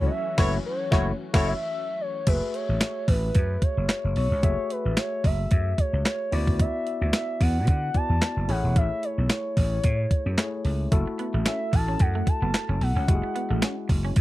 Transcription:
Already playing: analog synth pad E3 F#3 A3 C#4 F#4, tine electric piano E4 F#4 C#5
0.06 soft synth lead D#5
0.11 soft synth lead E5
0.37 slap bass F#1, tine electric piano A3 E4 F#4 C#5, horn section F#4 A4 C#5, soft synth lead B4, kick, snare, crash
0.66 soft synth lead C#5
0.91 slap bass F#1, tine electric piano A3 E4 F#4 C#5, horn section F#4 A4 C#5, kick, snare
1.34 slap bass F#1, tine electric piano A3 E4 F#4 C#5, horn section F#4 A4 C#5, kick, snare, crash
1.47 soft synth lead E5
2.01 soft synth lead C#5
2.26 slap bass F#1, tine electric piano A3 F#4 G#4 E5, soft synth lead B4, kick, closed hi-hat, crash
2.54 soft synth lead C#5, closed hi-hat
2.69 slap bass A1
2.81 snare, clap, closed hi-hat
3.08 slap bass A1, soft synth lead B4, kick, open hi-hat
3.35 slap bass F#2, kick, closed hi-hat
3.62 soft synth lead C#5, kick, closed hi-hat
3.77 slap bass F#1
3.89 snare, clap, closed hi-hat
4.04 slap bass F#1
4.16 slap bass B1, soft synth lead C#5, open hi-hat
4.31 slap bass C#2
4.43 slap bass F#1, tine electric piano A3 F#4 G#4 E5, kick, closed hi-hat
4.70 soft synth lead B4, closed hi-hat
4.85 slap bass A1
4.97 soft synth lead C#5, snare, clap, closed hi-hat
5.24 slap bass F#1, soft synth lead E5, kick, open hi-hat
5.51 slap bass F#2, kick, closed hi-hat
5.78 soft synth lead C#5, kick, closed hi-hat
5.93 slap bass C#2
6.05 soft synth lead C#5, snare, clap, closed hi-hat
6.32 slap bass D2, tine electric piano B3 E4 F#4 D5, soft synth lead D5, open hi-hat
6.47 kick
6.59 soft synth lead E5, kick, closed hi-hat
6.87 closed hi-hat
7.01 slap bass D2, soft synth lead E5
7.13 snare, clap, closed hi-hat
7.41 slap bass E2, soft synth lead F#5, kick, open hi-hat
7.67 slap bass D3, soft synth lead F#5, kick, closed hi-hat
7.94 tine electric piano B3 E4 F#4 D5, soft synth lead A5, kick, closed hi-hat
8.09 slap bass E2
8.22 snare, clap, closed hi-hat
8.37 slap bass F#1
8.48 slap bass A1, tine electric piano A3 E4 G#4 C#5, soft synth lead F#5, open hi-hat
8.64 slap bass E1
8.76 slap bass A1, soft synth lead E5, kick, closed hi-hat
9.03 soft synth lead C#5, closed hi-hat
9.18 slap bass B1
9.30 soft synth lead C#5, snare, clap, closed hi-hat
9.57 slap bass A1, kick, open hi-hat
9.84 slap bass A2, kick, closed hi-hat
10.11 kick, closed hi-hat
10.26 slap bass F#2
10.38 tine electric piano A3 E4 G#4 C#5, snare, clap, closed hi-hat
10.65 slap bass C#2, open hi-hat
10.91 slap bass F#1, tine electric piano A3 E4 F#4 A4, kick, closed hi-hat
11.07 muted clean electric guitar stroke
11.19 clean electric guitar B3, closed hi-hat
11.34 slap bass A1, clean electric guitar A3
11.46 clean electric guitar C#4, soft synth lead E5, snare, clap, closed hi-hat
11.73 slap bass A1, soft synth lead A5, muted clean electric guitar stroke, kick, open hi-hat
11.88 clean electric guitar C#4
11.99 slap bass F#2, soft synth lead F#5, kick, closed hi-hat
12.15 clean electric guitar A3
12.27 soft synth lead A5, muted clean electric guitar stroke, kick, closed hi-hat
12.42 slap bass F#1, clean electric guitar B3
12.54 snare, clap, closed hi-hat
12.69 slap bass F#1, clean electric guitar C#4
12.81 slap bass B1, soft synth lead F#5, muted clean electric guitar stroke, open hi-hat
12.96 slap bass C#2, clean electric guitar C#4
13.07 slap bass F#1, tine electric piano G#3 E4 F#4 G4, kick, closed hi-hat
13.15 tine electric piano G#4
13.24 muted clean electric guitar stroke
13.35 clean electric guitar B3, closed hi-hat
13.50 slap bass A1, clean electric guitar A3
13.62 clean electric guitar C#4, snare, clap, closed hi-hat
13.89 slap bass F#1, muted clean electric guitar stroke, kick, open hi-hat
14.05 clean electric guitar C#4
14.16 slap bass F#2, kick, closed hi-hat

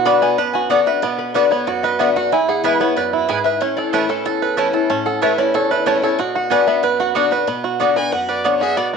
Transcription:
Already playing: steel-string acoustic guitar B2, five-string banjo B3 F#4
0.05 steel-string acoustic guitar D3 B3 D4 F#4, mandolin B3 F#4 D5 F#5, five-string banjo B4, resonator guitar played with a steel bar B5
0.22 five-string banjo B3, steel-string acoustic guitar F#4, resonator guitar played with a steel bar G#5
0.38 steel-string acoustic guitar F#2, five-string banjo B4, resonator guitar played with a steel bar A5
0.53 five-string banjo F#4, resonator guitar played with a steel bar G#5
0.70 steel-string acoustic guitar D3 B3 D4 F#4, mandolin B3 F#4 D5 F#5, five-string banjo F#4, resonator guitar played with a steel bar F#5
0.86 steel-string acoustic guitar D4 F#4, five-string banjo B4, resonator guitar played with a steel bar E5
1.02 steel-string acoustic guitar B2, five-string banjo B3, resonator guitar played with a steel bar D5
1.18 resonator guitar played with a steel bar B4
1.34 steel-string acoustic guitar D3 B3 D4 F#4, mandolin B3 F#4 D5 F#5, resonator guitar played with a steel bar A4, five-string banjo B4
1.50 five-string banjo B3, steel-string acoustic guitar D4 F#4, resonator guitar played with a steel bar C#5
1.67 steel-string acoustic guitar F#2, five-string banjo F#4, resonator guitar played with a steel bar D5
1.83 five-string banjo B4, resonator guitar played with a steel bar D#5
1.99 steel-string acoustic guitar D3 B3 D4 F#4, mandolin B3 F#4 D5 F#5, five-string banjo B3, resonator guitar played with a steel bar E5
2.16 steel-string acoustic guitar D4 F#4, five-string banjo F#4, resonator guitar played with a steel bar F#5
2.32 steel-string acoustic guitar E2, five-string banjo E4, resonator guitar played with a steel bar G#5
2.48 five-string banjo G#4, resonator guitar played with a steel bar F#5
2.63 steel-string acoustic guitar E3 G#3 B3 E4, mandolin B3 E4 B4 G#5, five-string banjo B4, resonator guitar played with a steel bar E5
2.80 five-string banjo B3, steel-string acoustic guitar B3 E4, resonator guitar played with a steel bar C#5
2.96 steel-string acoustic guitar F#2, five-string banjo B4, resonator guitar played with a steel bar D5
3.13 five-string banjo E4, resonator guitar played with a steel bar F#4
3.28 steel-string acoustic guitar G#2, mandolin B3 E4 B4 G#5, five-string banjo G#4, resonator guitar played with a steel bar B4
3.44 five-string banjo B4, resonator guitar played with a steel bar E5
3.60 steel-string acoustic guitar A2, five-string banjo C#4, resonator guitar played with a steel bar C#5
3.77 five-string banjo A4, resonator guitar played with a steel bar D5
3.93 steel-string acoustic guitar E3 A3 C#4 E4, mandolin A3 E4 C#5 A5, resonator guitar played with a steel bar B4, five-string banjo B4
4.09 five-string banjo C#4, steel-string acoustic guitar C#4 E4, resonator guitar played with a steel bar A4
4.25 steel-string acoustic guitar E2, five-string banjo A4
4.42 five-string banjo B4
4.57 steel-string acoustic guitar E3 A3 C#4 E4, mandolin A3 E4 C#5 A5, five-string banjo C#4
4.73 steel-string acoustic guitar C#4 E4, five-string banjo A4
4.90 steel-string acoustic guitar A2, five-string banjo C#4, resonator guitar played with a steel bar A5
5.06 five-string banjo A4, resonator guitar played with a steel bar F#5
5.22 steel-string acoustic guitar E3 A3 C#4 E4, mandolin A3 E4 C#5 A5, five-string banjo B4, resonator guitar played with a steel bar E5
5.38 five-string banjo C#4, steel-string acoustic guitar C#4 E4, resonator guitar played with a steel bar D5
5.54 steel-string acoustic guitar E2, five-string banjo A4, resonator guitar played with a steel bar C#5
5.70 resonator guitar played with a steel bar E4, five-string banjo B4
5.86 steel-string acoustic guitar E3 A3 C#4 E4, mandolin A3 E4 C#5 A5, five-string banjo C#4, resonator guitar played with a steel bar A4
6.02 steel-string acoustic guitar C#4 E4, five-string banjo A4, resonator guitar played with a steel bar C#5
6.19 steel-string acoustic guitar B2, five-string banjo F#4, resonator guitar played with a steel bar D5
6.35 five-string banjo F#4, resonator guitar played with a steel bar F#5
6.50 steel-string acoustic guitar D3 B3 D4 F#4, mandolin B3 F#4 D5 F#5, five-string banjo B4, resonator guitar played with a steel bar G#5
6.66 five-string banjo B3, steel-string acoustic guitar D4 F#4, resonator guitar played with a steel bar E5
6.83 steel-string acoustic guitar F#2, five-string banjo B4, resonator guitar played with a steel bar D5
7.00 five-string banjo F#4, resonator guitar played with a steel bar F#5
7.15 steel-string acoustic guitar D3 B3 D4 F#4, mandolin B3 F#4 D5 F#5, five-string banjo F#4
7.31 steel-string acoustic guitar D4 F#4, five-string banjo B4
7.47 steel-string acoustic guitar B2, five-string banjo B3
7.64 five-string banjo F#4
7.80 steel-string acoustic guitar D3 B3 D4 F#4, mandolin B3 F#4 D5 F#5, five-string banjo F#4
7.96 five-string banjo B3, steel-string acoustic guitar D4 F#4, resonator guitar played with a steel bar B4, fiddle G#5
8.12 steel-string acoustic guitar F#2, five-string banjo F#4, resonator guitar played with a steel bar B4, fiddle F#5
8.29 resonator guitar played with a steel bar F#4, five-string banjo B4, fiddle D5
8.44 steel-string acoustic guitar D3 B3 D4 F#4, mandolin B3 F#4 D5 F#5, five-string banjo B3, resonator guitar played with a steel bar F#4, fiddle C#5
8.61 steel-string acoustic guitar D4 F#4, five-string banjo F#4, resonator guitar played with a steel bar G#4, fiddle E5
8.77 steel-string acoustic guitar B2, five-string banjo B3, resonator guitar played with a steel bar F#4, fiddle D5

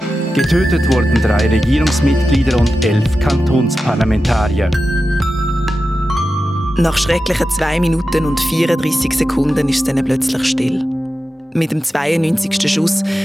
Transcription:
Already playing: tine electric piano E3 G3 A3 C4 G4, ambient pad E4 G4 C5 A5
0.39 synth bell G#6
0.43 808-style bass D2, tine electric piano D3 F3 A3 C4 F4, ambient pad F4 D5, synth bell A6, kick, closed hi-hat
0.92 closed hi-hat
1.16 cross-stick
1.39 closed hi-hat
1.63 808-style bass D2, kick
1.87 clap, closed hi-hat
2.11 808-style bass C2
2.34 808-style bass D2, kick, closed hi-hat
2.51 closed hi-hat
2.58 kick
2.66 closed hi-hat
2.82 808-style bass A2, closed hi-hat
3.06 808-style bass D2, kick
3.29 tine electric piano D3 F3 A3 C4 F4, closed hi-hat
3.77 clap, closed hi-hat
4.01 808-style bass D2, kick
4.25 808-style bass D2, kick, open hi-hat
4.72 808-style bass G1, tine electric piano D3 F3 G3 B3 F4, synth bell G6, kick
5.20 808-style bass G1, synth bell E6, kick
5.68 cross-stick
6.10 synth bell C#6
6.15 808-style bass G2, synth bell D6
6.63 808-style bass G1
7.11 808-style bass G1, synth bell B5, kick
7.59 cross-stick
8.05 tine electric piano D3 F3 G3 B3 F4, synth bell C6
8.53 tine electric piano D3 E3 G3 B3 E4
9.01 808-style bass G1, kick
9.49 synth bell D6, cross-stick
9.99 synth bell G6
10.20 808-style bass G1, kick
10.67 808-style bass G2, kick
10.92 808-style bass F1, kick
11.40 cross-stick
11.86 808-style bass G1, tine electric piano D3 E3 G3 B3 D4

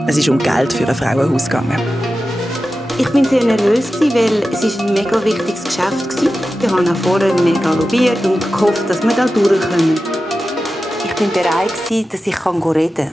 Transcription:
Already playing: synth drone A#2 F3 C4, riser
0.14 synth bell F4
0.31 synth bell F4
0.40 synth stab A#3 F4 A#4
0.48 synth bell G4
0.66 synth bell F4
0.74 synth stab A#3 F4 A#4
0.83 synth bell F5
1.17 synth bell F4
1.35 synth bell F5
1.69 synth bell F4
1.78 synth stab A#3 F4 A#4
1.86 synth bell G4
2.03 synth stab A#3 F4 A#4, synth bell F5
2.21 synth bell G4
2.55 synth drone F3 C4 G4, synth bell F4, closed hi-hat, riser
2.64 cross-stick, snare
2.72 synth bell F5, closed hi-hat
2.90 synth bell F4, snare, closed hi-hat
3.07 synth bell F4, cross-stick, closed hi-hat, open hi-hat
3.15 synth stab F4 C5 F5, closed hi-hat
3.24 synth bell G4, closed hi-hat
3.41 synth bell F4, closed hi-hat
3.50 synth stab F4 C5 F5, cross-stick, closed hi-hat
3.58 synth bell F5, snare, closed hi-hat
3.67 cross-stick
3.76 closed hi-hat
3.84 snare
3.93 synth bell F4, closed hi-hat
4.02 cross-stick, snare
4.10 synth bell F5, closed hi-hat
4.19 snare
4.27 snare, closed hi-hat
4.45 synth bell F4, cross-stick, closed hi-hat
4.53 synth stab F4 C5 F5, closed hi-hat
4.62 synth bell G4, closed hi-hat
4.79 synth bell F5, closed hi-hat
4.88 closed hi-hat
4.96 synth bell G4, closed hi-hat
5.05 synth stab F4 C5 F5
5.14 cross-stick, snare, closed hi-hat
5.22 cross-stick
5.31 synth drone C3 G3 D4, synth bell F4, closed hi-hat
5.39 cross-stick, snare
5.48 synth bell F5, closed hi-hat
5.65 synth bell F4, snare, closed hi-hat
5.83 synth bell F4, cross-stick, closed hi-hat, open hi-hat
5.91 synth stab C4 G4 C5, closed hi-hat
6.00 synth bell G4, closed hi-hat
6.17 synth bell F4, snare, closed hi-hat
6.26 synth stab C4 G4 C5, cross-stick, snare, closed hi-hat
6.34 synth bell F5, snare, closed hi-hat
6.43 cross-stick, snare, closed hi-hat
6.52 closed hi-hat
6.60 snare
6.69 synth bell F4, closed hi-hat
6.78 cross-stick, snare
6.86 synth bell F5, closed hi-hat
6.95 snare
7.03 snare, closed hi-hat
7.21 synth bell F4, cross-stick, closed hi-hat
7.29 synth stab C4 G4 C5, closed hi-hat
7.38 synth bell G4, snare, closed hi-hat
7.55 synth stab C4 G4 C5, synth bell F5, closed hi-hat
7.64 snare, closed hi-hat
7.72 synth bell F4, closed hi-hat
7.81 closed hi-hat
7.90 closed hi-hat
7.98 cross-stick, snare
8.07 synth drone D#3 A#3 F4, synth bell F4, closed hi-hat
8.15 snare
8.24 synth bell F5, closed hi-hat
8.41 synth bell F4, snare, closed hi-hat
8.58 synth bell F4, closed hi-hat, open hi-hat
8.67 synth stab D#4 A#4 D#5, closed hi-hat
8.76 synth bell G4, closed hi-hat
8.93 synth bell F4, closed hi-hat
9.02 synth stab D#4 A#4 D#5, closed hi-hat
9.10 synth bell F5, snare, closed hi-hat
9.27 closed hi-hat
9.36 snare
9.45 synth bell F4, closed hi-hat
9.53 snare
9.62 synth bell F5, closed hi-hat
9.71 snare
9.79 snare, closed hi-hat
9.96 synth bell F4, closed hi-hat
10.05 synth stab D#4 A#4 D#5, closed hi-hat
10.14 synth bell G4, closed hi-hat
10.31 synth bell F5, closed hi-hat
10.40 snare, closed hi-hat
10.48 synth bell G4, closed hi-hat
10.57 synth stab D#4 A#4 D#5
10.65 snare, closed hi-hat
10.83 synth drone A#2 F3 C4, synth bell F4, closed hi-hat
10.91 snare
11.00 synth bell F5, closed hi-hat
11.17 synth bell F4, snare, closed hi-hat
11.34 synth bell F4, closed hi-hat, open hi-hat
11.43 synth stab A#3 F4 A#4, closed hi-hat
11.52 synth bell G4, closed hi-hat
11.69 synth bell F4, closed hi-hat
11.78 synth stab A#3 F4 A#4, closed hi-hat
11.86 synth bell F5, snare, closed hi-hat

